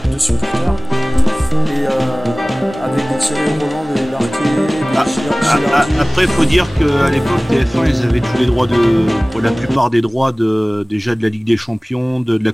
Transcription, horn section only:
0.42 G3 C4 D#4 G4
0.91 G3 C4 D#4 G4
1.27 G3 C4 D#4 G4
2.37 G3 C4 D#4 G4
2.86 A3 C4 D#4 A4
3.35 G3 C4 D#4 G4
4.33 G3 C4 D#4 G4
4.81 G3 C4 D#4 G4
5.30 A#3 C4 D#4 A#4
5.55 G3 C4 D#4 G4
5.66 G3 C4 D#4 G4
6.28 G3 C4 D#4 G4
6.76 A3 C4 D#4 A4
7.25 G3 C4 D#4 G4
8.23 G3 C4 D#4 G4
8.72 G3 C4 D#4 G4
9.08 G3 C4 D#4 G4

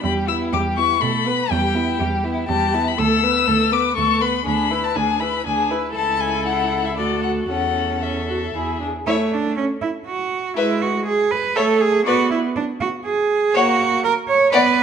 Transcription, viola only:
0.03 G3
0.28 B3
0.53 G3
0.77 B3
1.01 A3
1.25 B3
1.50 G3
1.75 B3
1.99 G3
2.24 B3
2.49 G3
2.74 B3
2.99 A3
3.24 B3
3.47 A3
3.72 B3
3.96 A3
4.21 B3
4.46 D4
4.71 E4
4.96 D4
5.20 E4
5.46 D4
5.71 E4
5.96 E4
6.97 F#4
7.50 C#4
8.02 C#4
8.29 F#4
8.54 E4
8.80 D4
9.06 A3
10.57 G#3
11.56 A3
12.06 B3
13.55 A#3
14.52 B3

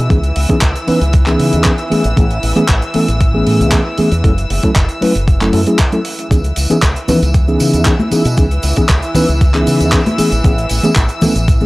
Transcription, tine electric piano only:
0.09 E3 B3 C#4 D#4 G#4
0.49 E3 B3 C#4 D#4 G#4
0.87 E3 B3 C#4 D#4 B4
1.26 E3 B3 C#4 D#4 G#4
1.65 E3 B3 C#4 D#4 G#4
1.90 E3 A3 B3 C#4 G#4
2.16 E3 A3 B3 C#4 G#4
2.56 E3 A3 B3 C#4 G#4
2.94 E3 A3 B3 C#4 A4
3.34 E3 A3 B3 C#4 G#4
3.72 E3 A3 B3 C#4 G#4
3.98 E3 A3 B3 C#4 G#4
4.24 F#3 A3 C#4 E4 A4
4.63 F#3 A3 C#4 E4 A4
5.01 F#3 A3 C#4 E4 B4
5.41 F#3 A3 C#4 E4 A4
5.53 F#3 A3 C#4 E4 A4
5.66 F#3 A3 C#4 E4 G#4
5.92 F#3 A3 C#4 E4 A4
6.30 E3 B3 C#4 D#4 G#4
6.70 E3 B3 C#4 D#4 G#4
7.08 E3 B3 C#4 D#4 B4
7.47 E3 B3 C#4 D#4 G#4
7.86 E3 B3 C#4 D#4 G#4
8.11 E3 B3 C#4 D#4 G#4
8.37 E3 B3 C#4 D#4 G#4
8.77 E3 B3 C#4 D#4 G#4
9.15 E3 B3 C#4 D#4 B4
9.54 E3 B3 C#4 D#4 G#4
9.92 E3 B3 C#4 D#4 G#4
10.18 E3 A3 B3 C#4 G#4
10.44 E3 A3 B3 C#4 G#4
10.83 E3 A3 B3 C#4 G#4
11.21 E3 A3 B3 C#4 A4
11.61 E3 A3 B3 C#4 G#4

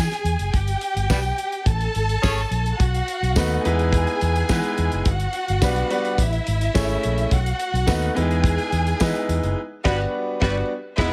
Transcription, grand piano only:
3.36 A3 B3 D#4 F#4 B4
3.64 G#3 B3 D#4 E4 B4
4.49 G#3 B3 D#4 E4 B4
5.62 G3 B3 D4 F#4 B4
5.89 G3 B3 D4 F#4 B4
6.74 A3 C#4 E4 G#4 C#5
7.87 A3 B3 D#4 F#4 B4
8.14 G#3 B3 D#4 E4 B4
9.00 G#3 B3 D#4 E4 B4
9.84 G3 B3 D4 F#4 B4
10.41 G3 B3 D4 F#4 B4
10.98 G#3 B3 D#4 E4 B4

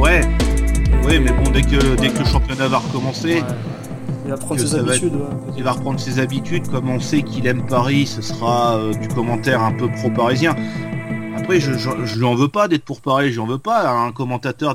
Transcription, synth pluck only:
0.22 E4
0.40 A3
0.93 A3
1.28 E4
1.45 A3
1.98 A3
2.15 A4
2.68 A3
3.03 E4
3.21 A3
3.73 A3
4.08 E4
4.26 A3
4.79 A3
5.14 E4
5.31 A3
5.84 A3
6.19 E4
6.36 A3
6.89 A3
7.24 E4
7.42 A3
7.59 A3
7.77 C4
7.95 A3
8.30 E4
8.47 A3
9.00 A3
9.35 E4
9.52 A3
10.05 A3
10.40 E4
10.58 A3
11.10 A3
11.45 E4
11.63 A3

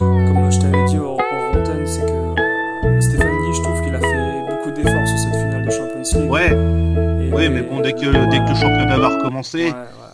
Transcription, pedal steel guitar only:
Already playing: B4
0.20 A4
0.74 B4
1.19 A4
2.38 A5
3.21 B5
4.04 G#5
4.87 A5
6.39 G#5
8.15 G#5
8.62 F#5
8.97 E5

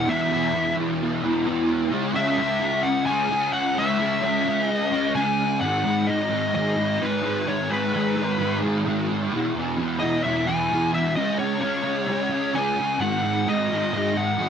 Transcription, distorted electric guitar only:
0.07 E2 B2 E3
0.30 B2 E3
0.54 E2 B2 E3
0.76 B2 E3
1.23 B2 E3
1.45 E2 B2 E3
1.91 C#3 G#3 C#4
2.14 G#3 C#4
2.37 C#3 G#3 C#4
2.60 G#3 C#4
3.07 G#3 C#4
3.29 C#3 G#3 C#4
3.75 C#3 G#3 C#4
3.98 G#3 C#4
4.21 C#3 G#3 C#4
4.45 G#3 C#4
4.91 G#3 C#4
5.14 C#3 G#3 C#4
5.61 G#2 D#3 G#3
5.83 D#3 G#3
6.07 G#2 D#3 G#3
6.29 D#3 G#3
6.53 G#2 D#3 G#3
6.76 D#3 G#3
6.99 G#2 D#3 G#3
7.22 D#3 G#3
7.46 G#2 D#3 G#3
7.69 D#3 G#3
7.93 G#2 D#3 G#3
8.16 D#3 G#3
8.39 G#2 D#3 G#3
8.62 D#3 G#3
8.85 G#2 D#3 G#3
9.08 D#3 G#3
9.31 E2 B2 E3
9.55 B2 E3
9.77 E2 B2 E3
9.99 B2 E3
10.24 E2 B2 E3
10.46 B2 E3
10.70 E2 B2 E3
10.92 B2 E3
11.16 C#3 G#3 C#4
11.39 G#3 C#4
11.61 C#3 G#3 C#4
11.84 G#3 C#4
12.07 C#3 G#3 C#4
12.30 G#3 C#4
12.53 C#3 G#3 C#4
12.76 G#3 C#4
12.98 G#2 D#3 G#3
13.22 D#3 G#3
13.46 G#2 D#3 G#3
13.69 D#3 G#3
13.93 G#2 D#3 G#3
14.16 D#3 G#3
14.39 G#2 D#3 G#3

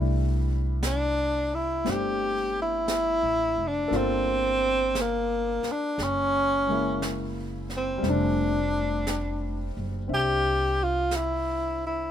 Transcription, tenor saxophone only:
0.86 D4
1.55 E4
1.90 G4
2.62 E4
3.67 D4
3.97 C4
5.01 A#3
5.72 D4
6.03 C#4
7.77 C4
8.10 D4
10.14 G4
10.83 F4
11.16 E4
11.87 E4

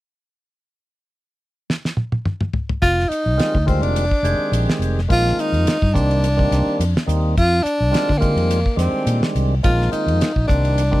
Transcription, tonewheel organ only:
3.37 D#3 G3 G#3 C4 F4
3.66 D#3 G3 G#3 C4 F4
4.24 D#3 G#3 C4 G4 G#4
5.08 D#3 G#3 A#3 C4 F4
5.94 D#3 G3 A#3 C4 D4
6.37 D#3 G3 A#3 C4 D4
7.06 D#3 G3 A#3 C4 D#4
7.91 D#3 G3 G#3 C4 F4
8.20 D#3 G3 G#3 C4 F4
8.76 D#3 G3 G#3 C4 D4
9.63 D#3 G#3 A#3 C4 F4
10.47 D#3 G3 A#3 C4 D4
10.91 D#3 G3 A#3 C4 D4

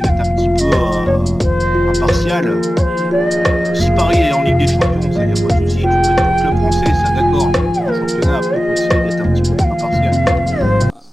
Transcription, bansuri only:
0.04 G5
0.09 F5
0.59 D#5
1.07 C#5
1.42 C5
2.10 C5
2.44 A#4
2.78 C5 C#5
3.12 D5
3.25 D#5
3.80 F5
5.16 D#5
5.50 F5
5.83 G5
6.51 G#5
7.89 A#4
8.22 C5
8.56 D#5
9.59 G5
9.64 F5
10.61 C5

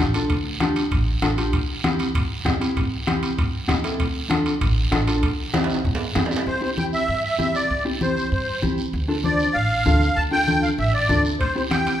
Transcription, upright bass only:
0.00 A1
0.30 D2
0.91 A1
1.22 A1
1.53 C2
2.15 G2
2.46 G2
2.77 C2
3.38 G2
3.69 C2
4.00 D2
4.61 A1
4.92 A1
5.23 C2
5.85 G2
6.16 G2
6.47 C2
7.08 G2
7.39 C2
7.70 C2
8.32 G2
8.63 C2
8.93 D2
9.55 A1
9.86 D2
10.17 D2
10.78 A1
11.09 D2
11.40 C2

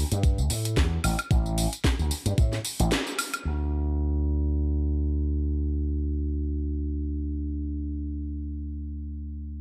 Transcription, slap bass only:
0.12 G2
0.38 D2
0.51 A2
0.77 E2
1.04 A1
1.31 A1
1.99 D2
2.11 muted slap bass stroke
2.26 G2
2.38 A2
2.80 A1
3.45 D2

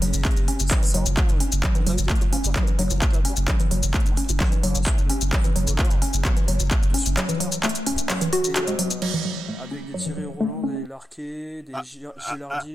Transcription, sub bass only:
0.02 F#1
0.14 F#1
0.37 F#1
0.60 F#1
0.94 F#1
1.06 F#1
1.29 F#1
1.52 F#1
1.87 F#1
1.98 F#1
2.21 F#1
2.44 F#1
2.79 F#1
2.90 F#1
3.14 F#1
3.37 F#1
3.71 F#1
3.83 F#1
4.06 F#1
4.29 F#1
4.63 F#1
4.75 F#1
4.98 F#1
5.21 F#1
5.56 F#1
5.67 F#1
5.90 F#1
6.14 F#1
6.48 F#1
6.60 F#1
6.83 F#1
7.06 F#1

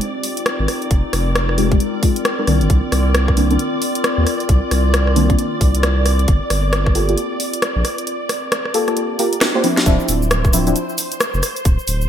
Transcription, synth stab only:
1.58 G#3 D#4 F4 G4
1.72 G#3 D#4 F4 G4
2.03 G#3 D#4 F4 G#4
2.39 G#3 D#4 F4 A#4
2.48 D#3 A#3 C4 D4
3.37 D#3 A#3 C4 D4
3.51 D#3 A#3 C4 D4
5.16 D#3 A#3 C4 D4
5.30 D#3 A#3 C4 D4
6.95 A#3 F4 G4 A4
7.09 A#3 F4 G4 A4
8.74 A#3 F4 G4 A4
8.88 A#3 F4 G4 A4
9.19 A#3 F4 G4 A#4
9.55 A#3 F4 G4 C5
9.64 F3 C4 D4 E4
9.86 F3 C4 D4 E4
10.53 F3 C4 D4 E4
10.67 F3 C4 D4 E4

